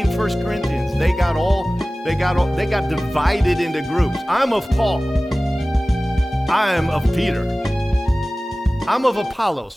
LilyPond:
<<
  \new Staff \with { instrumentName = "Violin section" } { \time 4/4 \key bes \dorian \tempo 4 = 103 f''4 aes''8 aes''16 bes''4~ bes''16 aes''4 | g''4 ees''8 f''16 g''4.~ g''16 f''8 | ees''4 f''8 g''2 g''8 | f''4 aes''8 aes''16 bes''4. r16 g''8 | }
  \new Staff \with { instrumentName = "Tine electric piano" } { \time 4/4 \key bes \dorian <bes f' aes' c'' des''>1 | <c' g' bes' ees''>1 | <c' g' bes' d'' ees''>1 | <bes f' aes' des''>1 | }
  \new Staff \with { instrumentName = "Fingered electric bass" } { \clef bass \time 4/4 \key bes \dorian bes,,4 c,8 des,16 r16 aes,,8 r16 bes,,16 r8 g,,8 | c,4 bes,,8 r16 aes,,16 r8. bes,,16 r4 | c,4 des,8 ees,16 r16 bes,,8 r16 c,16 r8 f,,8 | bes,,4 aes,,8 r16 g,,16 r8. aes,,16 r4 | }
  \new DrumStaff \with { instrumentName = "Drums" } \drummode { \time 4/4 <hh bd>16 hh16 hh16 hh16 <hh ss>16 hh16 hh16 <hh bd>16 <hh bd>16 hh16 <hh bd ss>16 hh16 <hh ss>16 hh16 hh16 hh16 | <hh bd>16 hh16 hh16 hh16 <hh ss>16 hh16 <hh bd>16 <hh bd>16 hh16 hh16 hh16 <hh bd>16 <hh ss>16 hh16 hho16 hh16 | <hh bd>16 hh16 hh16 <hh bd>16 <hh ss>16 hh16 hh16 <hh bd>16 <hh bd>16 hh16 <hh bd ss>16 hh16 <hh ss>16 hh16 hh16 hh16 | <hh bd>16 hh16 hh16 hh16 <hh ss>16 hh16 <hho bd>16 <hh bd>16 hh16 hh16 hh16 <hh bd>16 <hh ss>16 hh16 hh16 hh16 | }
>>